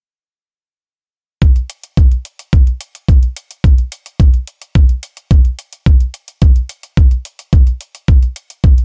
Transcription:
1.42 kick loud
1.42 closed hi-hat soft
1.56 closed hi-hat soft
1.70 closed hi-hat medium
1.83 closed hi-hat soft
1.97 kick loud
1.97 closed hi-hat soft
2.12 closed hi-hat soft
2.25 closed hi-hat medium
2.39 closed hi-hat soft
2.53 kick loud
2.53 closed hi-hat soft
2.67 closed hi-hat soft
2.81 closed hi-hat medium
2.95 closed hi-hat medium
3.09 kick loud
3.09 closed hi-hat soft
3.23 closed hi-hat soft
3.36 closed hi-hat medium
3.51 closed hi-hat soft
3.64 kick loud
3.64 closed hi-hat soft
3.78 closed hi-hat soft
3.92 closed hi-hat medium
4.06 closed hi-hat soft
4.20 kick loud
4.20 closed hi-hat soft
4.34 closed hi-hat soft
4.47 closed hi-hat medium
4.62 closed hi-hat soft
4.75 kick loud
4.75 closed hi-hat soft
4.89 closed hi-hat soft
5.03 closed hi-hat medium
5.17 closed hi-hat soft
5.31 kick loud
5.31 closed hi-hat soft
5.45 closed hi-hat soft
5.59 closed hi-hat medium
5.73 closed hi-hat soft
5.86 kick loud
5.86 closed hi-hat soft
6.00 closed hi-hat soft
6.14 closed hi-hat medium
6.28 closed hi-hat soft
6.42 kick loud
6.42 closed hi-hat soft
6.56 closed hi-hat soft
6.69 closed hi-hat medium
6.83 closed hi-hat soft
6.97 kick loud
6.97 closed hi-hat soft
7.11 closed hi-hat soft
7.25 closed hi-hat medium
7.39 closed hi-hat soft
7.53 kick loud
7.53 closed hi-hat soft
7.67 closed hi-hat soft
7.81 closed hi-hat medium
7.95 closed hi-hat soft
8.08 kick loud
8.08 closed hi-hat soft
8.23 closed hi-hat soft
8.36 closed hi-hat medium
8.50 closed hi-hat soft
8.64 kick loud
8.64 closed hi-hat soft
8.78 closed hi-hat soft

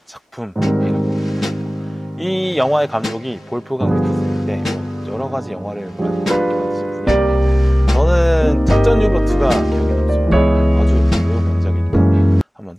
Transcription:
0.56 3.82 G#2 soft
0.56 3.83 D#3 soft
0.61 3.84 G3 soft
0.61 3.86 C4 soft
0.61 brush sweep soft
0.61 snare soft
0.66 3.87 A#4 soft
1.42 snare soft
1.42 hi-hat pedal soft
2.23 brush sweep soft
3.04 snare soft
3.04 hi-hat pedal soft
3.80 7.05 G2 soft
3.80 7.06 D3 soft
3.85 5.97 F3 soft
3.85 7.09 B3 soft
3.85 brush sweep soft
3.91 6.00 G#4 soft
4.65 snare soft
4.65 hi-hat pedal soft
5.45 brush sweep soft
5.99 7.06 F3 soft
5.99 7.05 G3 soft
5.99 6.28 D4 soft
5.99 7.08 G#4 soft
6.26 7.05 D4 soft
6.26 7.05 F4 soft
6.26 snare soft
6.26 hi-hat pedal soft
6.30 7.05 B4 medium
7.07 8.65 C2 medium
7.07 10.30 C3 soft
7.07 10.30 G3 soft
7.07 8.40 A#3 soft
7.07 8.65 G4 medium
7.07 8.65 A#4 medium
7.07 8.74 D5 medium
7.07 brush sweep soft
7.07 snare soft
7.88 snare soft
7.88 hi-hat pedal soft
8.42 10.30 A#3 soft
8.42 10.31 C4 soft
8.42 9.07 D#4 soft
8.68 9.45 G1 medium
8.68 9.49 G4 medium
8.68 9.70 A#4 medium
8.68 10.35 D#5 medium
8.68 brush sweep soft
8.68 snare soft
9.09 9.34 D#4 soft
9.29 9.58 F4 soft
9.49 10.26 D2 medium
9.49 9.89 G4 soft
9.49 snare soft
9.49 hi-hat pedal soft
9.72 10.06 A#4 soft
9.91 10.15 C5 soft
10.09 10.38 D5 medium
10.26 11.90 E3 soft
10.26 11.91 G#3 soft
10.31 11.07 C#2 medium
10.31 11.93 B3 soft
10.31 12.41 E4 medium
10.31 12.41 G#4 medium
10.31 12.41 C#5 medium
10.31 brush sweep soft
10.37 11.95 D#5 soft
11.12 11.88 F2 medium
11.12 snare soft
11.12 hi-hat pedal soft
11.92 12.41 F#2 medium
11.92 12.41 E3 soft
11.92 12.41 G#3 soft
11.92 12.41 A#3 soft
11.92 12.41 C#4 soft
11.92 brush sweep soft

